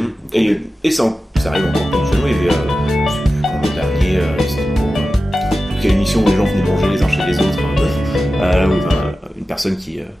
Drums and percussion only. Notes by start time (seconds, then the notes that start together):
1.36 kick, closed hi-hat
1.56 snare, closed hi-hat
1.74 snare, closed hi-hat
1.93 snare, closed hi-hat
2.12 kick, snare, closed hi-hat
2.32 closed hi-hat
2.50 snare, closed hi-hat
2.69 closed hi-hat
2.89 closed hi-hat
3.08 closed hi-hat
3.26 kick, closed hi-hat
3.45 closed hi-hat
3.63 snare, closed hi-hat
3.83 closed hi-hat
4.01 kick, closed hi-hat
4.20 snare, closed hi-hat
4.39 snare, closed hi-hat
4.58 closed hi-hat
4.76 kick, closed hi-hat
4.95 snare, closed hi-hat
5.14 kick, closed hi-hat
5.33 closed hi-hat
5.51 snare, closed hi-hat
5.70 closed hi-hat
5.89 kick, closed hi-hat
6.08 closed hi-hat
6.26 snare, closed hi-hat
6.46 closed hi-hat
6.65 closed hi-hat
6.84 closed hi-hat
7.02 kick, closed hi-hat
7.21 closed hi-hat
7.40 snare, closed hi-hat
7.58 closed hi-hat
7.77 kick, closed hi-hat
7.97 closed hi-hat
8.16 snare
8.40 high tom
8.52 kick, mid tom
8.66 mid tom
8.90 kick, crash